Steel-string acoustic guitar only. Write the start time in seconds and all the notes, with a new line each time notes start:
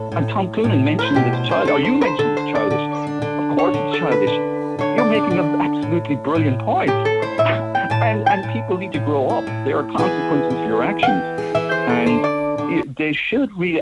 Already playing: A2
0.12 A2
0.64 A2
0.99 E4
1.14 B2
1.49 C#3
1.65 D3
2.19 D3
2.71 D3
3.07 D4
3.22 D3
3.74 D3
4.27 D3
4.79 D3
5.15 D4
5.31 D3
5.82 A2
6.35 A2
6.87 A2
7.23 E4
7.38 A2
7.90 A2
8.43 A2
8.94 A2
9.29 E4
9.47 A2
9.98 E3 B3 E4 G#4
10.50 E3
11.03 E3
11.38 G#4
11.55 E3
12.07 D3
12.58 D3